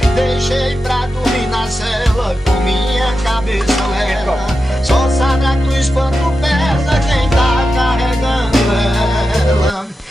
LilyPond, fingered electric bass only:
\new Staff \with { instrumentName = "Fingered electric bass" } { \clef bass \time 6/8 \key des \major \tempo 4. = 49 ges,,2~ ges,,8 ges,,8 | aes,,2~ aes,,8 c,8 | des,2~ des,8 aes,,8 | bes,,4. bes,,4 d,8 | }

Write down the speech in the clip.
Deixei pra dormir na cela com minha cabeça lela. Só sabe a cruz quanto pesa quem tá carregando ela.